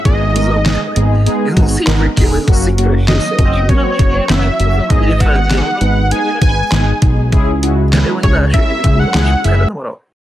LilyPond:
<<
  \new Staff \with { instrumentName = "Analog synth lead" } { \time 4/4 \key gis \minor \tempo 4 = 99 dis''2 r2 | r4 dis''4 cis''4 e''4 | dis''8 fis''4. gis''8 gis''4 r8 | r4. cis''8 e''8. fis''8. e''8 | }
  \new Staff \with { instrumentName = "Analog polysynth" } { \time 4/4 \key gis \minor <gis b dis' gis'>8 <gis b dis' ais'>8 <gis b dis' gis'>8 <gis b dis' gis'>8 <gis b dis' gis'>8 <gis b dis' fis'>8 <gis b dis' ais'>8 <gis b dis' gis'>8 | <fis ais cis' fis'>8 <fis ais cis' fis'>8 <fis ais cis' dis'>8 <fis ais cis' fis'>8 <fis ais cis' fis'>8 <fis ais cis' fis'>8 <fis ais cis' fis'>8 <fis ais cis' fis'>8 | <gis b dis' gis'>8 <gis b dis' fis'>8 <gis b dis' gis'>8 <gis b dis' b'>8 <gis b dis' gis'>8 <gis b dis' b'>8 <gis b dis' gis'>8 <gis b dis' gis'>8 | <gis cis' e' gis'>8 <gis cis' e' fis'>8 <gis cis' e' b'>8 <gis cis' e' gis'>8 <gis cis' e' ais'>8 <gis cis' e' gis'>8 <gis cis' e' gis'>8 <gis cis' e' gis'>8 | }
  \new Staff \with { instrumentName = "Analog synth bass" } { \clef bass \time 4/4 \key gis \minor gis,,4~ gis,,16 r16 gis,,8. r16 gis,,8 gis,,8 e,,8 | fis,,4~ fis,,16 r16 fis,,8. r16 fis,,8 fis,,8 fis,,8 | gis,,4~ gis,,16 r16 gis,,8. r16 gis,,8 gis,,8 b,,8 | cis,4~ cis,16 r16 cis,8. r16 cis,8 cis,8 fis,,8 | }
  \new DrumStaff \with { instrumentName = "Drums" } \drummode { \time 4/4 <hh bd>8 hh8 <hc hh sn>8 hh8 hh8 <hh bd>8 <hc hh sn>8 <hho bd>8 | <hh bd>8 hh8 <hc hh sn>8 <hh bd>8 <hh bd>8 <hh bd>8 <hc hh sn>8 hh8 | <hh bd>8 <hh bd>8 <hc hh sn>8 hh8 hh8 <hh bd>8 <hc hh sn>8 <hh bd>8 | <hh bd>8 hh8 <hc hh sn>8 <hh bd>8 <hh bd>8 <hh bd>8 <hc hh sn>8 hh8 | }
>>